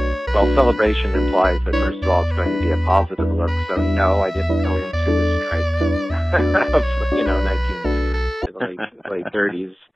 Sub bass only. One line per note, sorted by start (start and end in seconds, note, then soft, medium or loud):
0.00 0.13 B1 medium
0.27 0.71 B1 loud
0.85 1.30 B1 medium
1.44 1.88 B1 medium
2.02 2.46 E2 loud
2.60 3.04 E2 loud
3.18 3.63 E2 loud
3.77 4.21 E2 medium
4.35 4.79 E2 medium
4.93 5.37 E2 loud
5.51 5.96 E2 medium
6.10 6.54 E2 medium
6.68 7.12 B1 medium
7.26 7.70 B1 loud
7.84 8.29 B1 medium
8.43 8.46 B1 medium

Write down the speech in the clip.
Well, celebration implies that first of all, it's going to be a positive look. So no, I didn't go into the strike of, you know, 19, late, late 30s